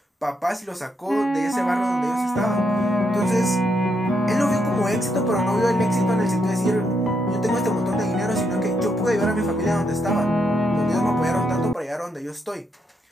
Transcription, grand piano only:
2.35 B2
2.57 F#3
2.79 B2
3.00 F#3
3.21 B2
3.43 F#3
3.65 B2
3.85 F#3
4.07 B2
4.28 F#3
4.50 B2
4.71 F#3
4.93 B2
5.15 F#3
5.36 B2
5.57 F#3
5.79 B2
6.00 F#3
6.21 B2
6.43 F#3
6.64 B2
6.85 F#3
7.06 B2 B5
7.27 F#3
7.49 B2 A#5
7.70 F#3
7.93 B2 G#5
8.14 F#3 F#5
8.35 B2 D#5
8.57 F#3
8.79 B2 C#5
9.00 F#3
9.21 E2
9.42 E3
9.64 B2
9.85 E3
10.07 B2
10.28 E3
10.50 B2
10.71 E3
10.92 B2
11.14 E3
11.35 B2
11.57 E3

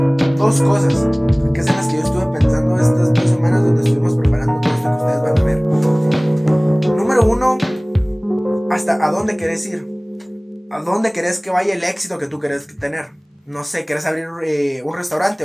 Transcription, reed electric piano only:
Already playing: C#3 C#4 E4 B4 D#5
0.54 C#3 C#4 E4
0.60 B4
0.91 C3 A#3 E4
0.95 A4 D5
1.68 A5
2.04 D5
2.39 B2 A#3 D#4
2.44 C#5
2.76 A#2 B2 D#4
2.81 B4
3.50 B2 A#3 D#4
3.55 G#4
4.48 F#5 A#5
4.85 D#5 F#5
5.00 B4 D#5
5.22 A#4 C#5
5.35 D#3 A3 F#4
5.40 C#5
5.72 D#3 A3 F#4
5.78 A4
5.84 B4
6.46 D#3 A3 F#4
6.52 C#5
6.83 G#3 F#4
6.87 A4 C5
8.22 G#3
8.30 F#4
8.38 A4
8.45 C5

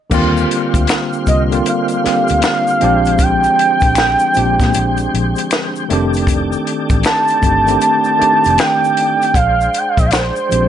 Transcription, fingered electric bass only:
0.12 D#2
0.75 D2
1.29 C2
2.06 muted fingered electric bass stroke
2.31 D2
2.83 A#1
3.83 A#1
4.37 A#1
4.61 A#2
4.76 A#1
5.14 A#1
5.91 F1
6.91 A1
7.44 G1
8.22 muted fingered electric bass stroke
8.46 F1
9.36 A#1
9.98 A#1
10.52 A#1

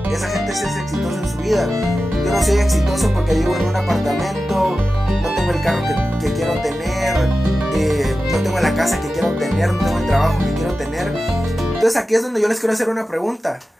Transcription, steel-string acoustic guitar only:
0.05 G2
0.34 G3 A#3 D4 G4
0.64 D3
0.93 G3 A#3 D4 G4
1.09 D4 G4
1.24 A#2
1.53 D3 A#3 D4 F4
1.83 F2
2.13 D3 A#3 D4 F4
2.42 C3
2.71 D#3 G3 C4 G4
3.01 G2
3.30 D#3 G3 C4 G4
3.60 G2
3.89 G3 A#3 D4 G4
4.19 D3
4.49 G3 A#3 D4 G4
4.79 G2
5.08 G3 A#3 D4 G4
5.38 D3
5.67 G3 A#3 D4 G4
5.97 A#2
6.26 D3 A#3 D4 F4
6.57 A2
6.86 A#2
7.16 C3
7.44 D#3 G3 C4 G4
7.75 G2
8.03 D#3 G3 C4 G4
8.33 G2
8.62 G3 A#3 D4 G4
8.91 D3
9.21 G3 A#3 D4 G4
9.51 G2
9.80 G3 A#3 D4 G4
10.10 D3
10.39 G3 A#3 D4 G4
10.70 A#2
10.98 D3 A#3 D4 F4
11.14 D4 F4
11.28 F2
11.57 D3 A#3 D4 F4
11.74 D4 F4

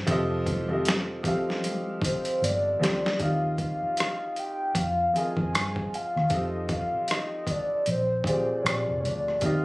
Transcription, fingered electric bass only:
0.08 F1
2.42 G1
2.81 D2
3.20 D#2
3.82 muted fingered electric bass stroke
4.75 F2
5.37 F2
5.54 G2
6.16 D#2
6.31 F2
6.94 muted fingered electric bass stroke
7.87 A#1
8.65 A#1
8.88 F1
9.04 D2
9.43 D#2

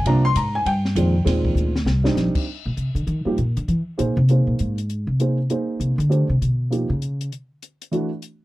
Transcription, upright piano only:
0.06 C3 F3 A#3 D4 A#5
0.25 C6
0.37 A#5
0.55 G#5
0.67 G5
0.96 A#2 D#3 G#3 C4
1.24 A#2 D#3 G#3 C4
2.04 G3 C4 D4 D#4
3.25 F3 A#3 D#4 G4
3.98 A#3 D#4 G#4 C5
4.29 A#3 D#4 G#4 C5
5.20 A#3 D#4 G#4 C5
5.50 A#3 D#4 G#4 C5
6.09 A3 D4 G4 C5
6.70 F3 A#3 D#4 G4
7.91 E3 A3 D4 F#4

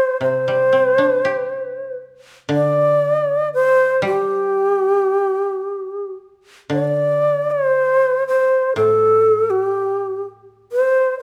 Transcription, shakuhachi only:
Already playing: C5
0.22 C5
2.54 D5
3.54 C5
4.07 G4
6.73 D5
7.51 C5
8.28 C5
8.76 A4
9.50 G4
10.72 C5

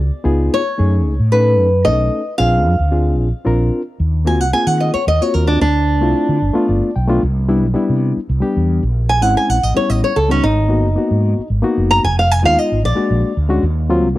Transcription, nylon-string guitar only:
0.54 C#5
1.32 B4
1.85 D#5
2.38 F5
4.27 G#5
4.41 F#5
4.53 G#5
4.67 F#5
4.80 D#5
4.94 C#5
5.08 D#5
5.22 C#5
5.34 A#4
5.47 D4
5.61 D4
9.09 G#5
9.22 F#5
9.37 G#5
9.50 F#5
9.63 D#5
9.77 C#5
9.90 D#5
10.04 C#5
10.16 A4
10.31 C#4
10.44 D#4
11.91 A#5
12.04 G#5
12.19 F5
12.31 G#5
12.45 F5
12.59 D#5
12.85 D5

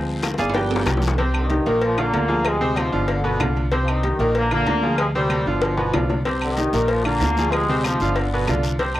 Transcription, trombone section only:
1.35 G2 D#3
1.83 A#2 F3
2.00 D3 A#3
2.47 C3 G#3
2.78 G#2 F3
3.09 F2 D3
3.82 F3
3.88 G2 D#3
4.36 D3 A#3
4.51 D3 A#3
4.99 C3 G#3
5.15 A#2 G3
5.48 B2 F3
6.42 G2 D#3
6.89 A#2 F3
7.04 D3 A#3
7.51 C3 G#3
7.83 G#2 F3
8.15 F2 D3
8.96 G2 D#3

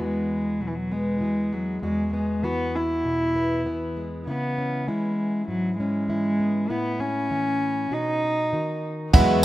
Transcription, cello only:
0.01 G#3
0.61 F#3
0.68 E3
0.75 F#3
0.92 G#3
1.54 F#3
1.83 G#3
2.14 G#3
2.44 B3
2.75 E4
4.28 B3
4.88 G#3
5.48 F#3
5.78 G#3
6.70 B3
7.01 C#4
7.93 D#4

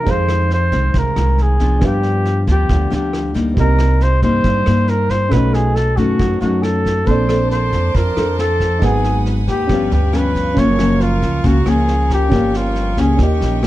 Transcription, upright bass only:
0.07 F2
0.72 C2
0.94 C2
1.16 C2
1.82 G2
2.47 D2
2.69 D2
2.92 D2
3.57 C2
4.22 G2
4.44 G2
4.67 G2
5.31 B1
5.97 F#2
6.19 F#2
6.41 F#2
7.07 A#1
7.73 F2
7.95 F2
8.17 F2
8.82 G#1
9.47 D#2
9.69 G1
9.91 D2
10.57 F#1
11.22 C#2
11.44 C#2
11.66 C#2
12.32 G1
12.97 C#2
13.19 D#2
13.41 A#1

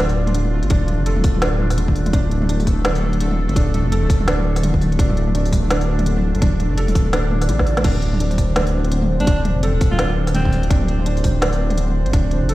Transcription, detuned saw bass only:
Already playing: D1
0.63 G1
0.70 D1
0.99 F1
1.17 D1
1.70 D#1
2.13 D1
3.49 G1
3.56 D1
3.85 F1
4.03 D1
4.99 D1
6.35 G1
6.42 D1
6.70 F1
6.88 D1
7.49 A1
7.85 D1
9.20 G1
9.27 D1
9.56 F1
9.74 D1
10.71 D1
12.06 G1
12.13 D1
12.42 F1

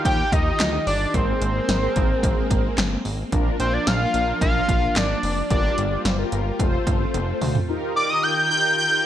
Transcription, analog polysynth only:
Already playing: D#4 F4 G4
1.14 C4 G#4 A#4
1.55 C4 G#4 A#4
1.82 C4 G#4 A#4
3.32 D4 F4 A#4
3.60 D4 F4 A#4
4.14 D4 F4 A#4
5.50 F4 G4 A#4
5.91 F4 G4 C5
6.19 F4 G4 A#4
6.60 F4 A4 C5
7.69 D#4 F4 G4 A#4
7.96 D#4 F4 G4 A#4
8.51 D#4 F4 G4 A#4

